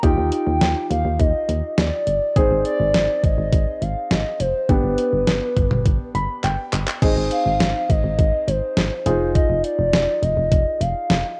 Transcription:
0.03 D#2 D#4 F4 G4 G5, kick, closed hi-hat
0.18 D#2
0.32 G5, closed hi-hat
0.47 D#2
0.61 D#2, snare, closed hi-hat
0.91 D#2 F5, closed hi-hat
1.05 D#2
1.20 D#2 D#5, kick, closed hi-hat
1.49 D#2, closed hi-hat
1.78 D#2 D5, snare, closed hi-hat
2.07 G1, closed hi-hat
2.36 G#1 C4 D#4 G#4 C5, kick, closed hi-hat
2.51 G#1
2.65 D5, closed hi-hat
2.80 G#1
2.94 G#1, snare, closed hi-hat
3.24 G#1 D#5, kick, closed hi-hat
3.38 G#1
3.53 G#1, kick, closed hi-hat
3.82 G#1 F5, closed hi-hat
4.11 G#1 D#5, snare, closed hi-hat
4.40 F1 C5, closed hi-hat
4.69 G1 B3 D4 G4 B4, kick, closed hi-hat
4.84 G1
4.98 closed hi-hat
5.13 G1
5.27 G1, snare, closed hi-hat
5.57 G1, kick, closed hi-hat, mid tom
5.71 G1, mid tom
5.86 G1, kick, closed hi-hat
6.15 G1 B5, closed hi-hat
6.44 G1 G5, clap, closed hi-hat
6.73 G1, clap, closed hi-hat
6.88 clap
7.02 G#1 C4 D#4 G#4 D#5, kick, closed hi-hat, crash
7.17 G#1
7.31 F5, closed hi-hat
7.46 G#1
7.60 G#1, snare, closed hi-hat
7.90 G#1 D#5, kick, closed hi-hat
8.04 G#1
8.19 G#1, kick, closed hi-hat
8.48 G#1 C5, closed hi-hat
8.77 G#1, snare, closed hi-hat
9.06 F1 D#4 F4 G#4 C5, closed hi-hat
9.35 D#5, kick, closed hi-hat
9.50 F1
9.64 D5, closed hi-hat
9.79 F1
9.93 F1, snare, closed hi-hat
10.23 F1 D#5, closed hi-hat
10.37 F1
10.52 F1, kick, closed hi-hat
10.81 F1 F5, closed hi-hat
11.10 F1, snare, closed hi-hat

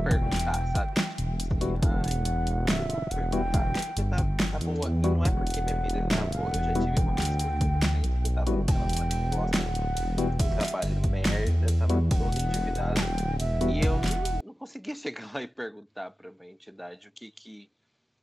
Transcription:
Already playing: E1 E5
0.11 G5, kick, closed hi-hat
0.32 E1, snare, closed hi-hat
0.36 closed hi-hat
0.39 closed hi-hat
0.54 closed hi-hat
0.75 kick, closed hi-hat
0.97 snare, closed hi-hat
1.18 E1, closed hi-hat
1.40 closed hi-hat
1.51 kick
1.61 E1 G3 B3 E4 F#4, closed hi-hat
1.82 E1 F#5, kick, closed hi-hat
2.04 closed hi-hat
2.08 closed hi-hat
2.11 closed hi-hat
2.25 closed hi-hat
2.47 closed hi-hat
2.68 E5, snare, closed hi-hat
2.90 closed hi-hat
3.11 E1 F#5, closed hi-hat
3.32 G3 B3 E4 F#4 G5, closed hi-hat
3.54 kick, closed hi-hat
3.75 snare, closed hi-hat
3.79 closed hi-hat
3.82 closed hi-hat
3.97 G1, closed hi-hat
4.18 kick, closed hi-hat
4.40 snare, closed hi-hat
4.61 E2, closed hi-hat
4.82 closed hi-hat
5.04 G3 B3 E4 F#4, closed hi-hat
5.25 E1 F#5, kick, closed hi-hat
5.47 closed hi-hat
5.50 closed hi-hat
5.54 closed hi-hat
5.68 closed hi-hat
5.90 closed hi-hat
6.11 E5, snare, closed hi-hat
6.32 F5, closed hi-hat
6.44 F#5
6.54 E1, closed hi-hat
6.75 G3 B3 E4 F#4, closed hi-hat
6.97 G5, kick, closed hi-hat
7.18 D2, snare, closed hi-hat
7.22 closed hi-hat
7.25 closed hi-hat
7.39 closed hi-hat
7.61 kick, closed hi-hat
7.82 snare, closed hi-hat
8.04 B1, closed hi-hat
8.25 closed hi-hat
8.47 G3 B3 E4 F#4, closed hi-hat
8.68 E1 G5 A5, kick, closed hi-hat, ride
8.89 closed hi-hat
8.93 closed hi-hat
8.97 closed hi-hat
9.11 closed hi-hat, ride
9.32 F#5, closed hi-hat
9.53 D#1 G5, snare, closed hi-hat, ride
9.58 F#5
9.75 closed hi-hat
9.83 D1
9.97 E1, closed hi-hat, ride
10.18 G3 B3 E4 F#4 G5, closed hi-hat
10.39 E5, kick, closed hi-hat, ride
10.61 snare, closed hi-hat
10.65 closed hi-hat
10.68 closed hi-hat
10.82 G1, closed hi-hat, ride
11.04 kick, closed hi-hat
11.25 snare, closed hi-hat, ride
11.47 E2, closed hi-hat
11.68 closed hi-hat, ride
11.89 G3 B3 E4 F#4, closed hi-hat
12.11 E1 G5, kick, closed hi-hat, ride
12.15 F#5
12.32 closed hi-hat
12.36 closed hi-hat
12.39 closed hi-hat
12.54 closed hi-hat, ride
12.75 closed hi-hat
12.97 D#1 A5, snare, closed hi-hat, ride
13.01 G5
13.18 closed hi-hat
13.26 D1
13.40 E1 E5, closed hi-hat, ride
13.61 G3 B3 E4 F#4, closed hi-hat
13.82 F#5, kick, closed hi-hat, ride
14.04 E1, snare, closed hi-hat
14.08 closed hi-hat
14.11 closed hi-hat
14.25 closed hi-hat, ride

